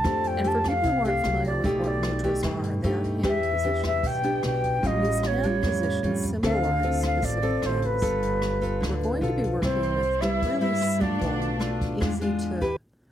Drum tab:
HH |xxxxxxxx|xxxxxxxx|xxxxxxxx|xxxxxxxx|
SD |r--r--r-|--r-r---|r--r--r-|--r-r---|
BD |o--oo--o|o--oo--o|o--oo--o|o--oo--o|

HH |xxxxxxxx|xxxxxxxx|xxxxxxxx|xxxxxxxx|
SD |r--r--r-|--r-r---|r--r--r-|--r-r---|
BD |o--oo--o|o--oo--o|o---o--o|o--oo--o|